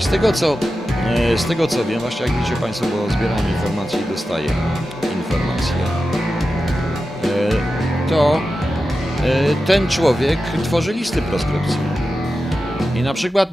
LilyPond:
<<
  \new Staff \with { instrumentName = "Overdriven electric guitar" } { \clef bass \time 4/4 \key e \minor \tempo 4 = 108 <e, b, e>8 r4 <b, fis b>8 <e, b, e>8 r4. | <e, b, e>8 r4 <b, fis b>8 <e, b, e>8 r4. | <e, b, e>8 r4 <b, fis b>8 <f, c f>4 <a, e a>8 <e, b, e>8 | <e, b, e>8 r4 <b, fis b>8 <f, c f>4 <a, e a>8 <e, b, e>8 |
<e, b, e>8 <g, d g>4 <e, b, e>4 <a, e a>8 <e, b,>8 r8 | <e, b, e>8 <g, d g>4 <e, b, e>4 <a, e a>8 <e, b,>8 r8 | }
  \new Staff \with { instrumentName = "Picked electric bass" } { \clef bass \time 4/4 \key e \minor e,,8 r4 b,,8 e,,8 r4. | e,,8 r4 b,,8 e,,8 r4. | e,,8 r4 b,,8 f,,4 a,,8 e,,8 | e,,8 r4 b,,8 f,,4 a,,8 e,,8 |
e,,8 g,,4 e,,4 a,,8 e,,8 r8 | e,,8 g,,4 e,,4 a,,8 e,,8 r8 | }
  \new DrumStaff \with { instrumentName = "Drums" } \drummode { \time 4/4 <bd cymr>8 cymr8 <cymr sn>8 <bd cymr>8 <bd cymr>8 cymr8 <cymr sn>8 cymr8 | <bd cymr>8 cymr8 <cymr sn>8 <bd cymr>8 <bd cymr>8 cymr8 <cymr sn>8 cymr8 | <bd cymr>8 cymr8 <cymr sn>8 <bd cymr sn>8 <bd cymr>8 cymr8 <cymr sn>8 <bd cymr>8 | <bd cymr>8 cymr8 <cymr sn>8 <bd cymr>8 sn8 tommh16 tommh16 toml8 tomfh16 tomfh16 |
<cymc bd>8 bd8 <hho sn>8 bd8 hho8 bd16 sn16 <hho sn>8. sn16 | <hho bd>8 bd8 <hho sn>8 bd8 hho8 bd8 <hho sn>4 | }
>>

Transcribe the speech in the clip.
z tego, co, e, z tego co wiem, właśnie jak widzicie Państwo, bo zbieram informacje i dostaję informacje, to e, ten człowiek tworzy listy proskrypcyjne. I na przykład